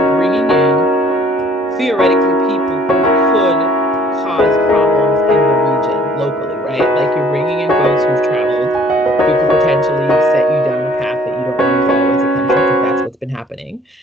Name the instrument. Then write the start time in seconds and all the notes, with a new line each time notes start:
grand piano
Already playing: C#4 D#4 F#4 A#4 C#5
0.49 C#4 D#4 F#4 A#4
1.99 C#4 E4 F#4 A#4
2.89 C#4 E4 F#4 C#5
3.03 C#4 E4 F#4 A#4
4.38 G#3 D#4 E4 G#4 B4
4.69 G#3 D#4 E4 G#4 A#4
5.29 G#3 D#4 E4 G#4 A#4
6.79 D#4 F#4 G#4 B4
7.69 D#4 F#4 G#4 C#5
7.84 D#4 F#4 G#4 B4
8.75 G#5
8.90 D#5 F#5
9.05 B4 D#5
9.19 D#4 F#4 A#4 C#5
9.49 D#4 F#4 A#4 C#5
10.09 D#4 F#4 A#4 D#5
11.59 C#4 F#4 B4 C#5
11.89 C#4 F#4 B4 C#5
12.49 C#4 F#4 B4 C5
12.57 C#5